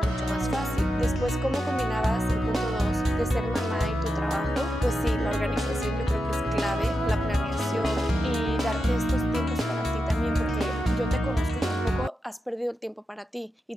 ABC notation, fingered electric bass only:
X:1
M:4/4
L:1/16
Q:1/4=119
K:B
V:1 name="Fingered electric bass" clef=bass
B,,,3 A,,,3 G,,,2 F,,,2 B,,,2 F,,2 A,,,2 | B,,,3 A,,,3 G,,,2 F,,,2 B,,,2 F,,2 C,,2- | C,,3 C,,3 B,,,2 A,,,2 G,,,2 C,,2 B,,,2 | C,,3 B,,,3 A,,,2 G,,,2 C,,2 G,,2 C,,2 |
D,,3 C,,3 B,,,2 A,,,2 D,,2 A,,2 C,,2 | D,,3 C,,3 B,,,2 A,,,2 D,,2 F,,2 F,,,2 |]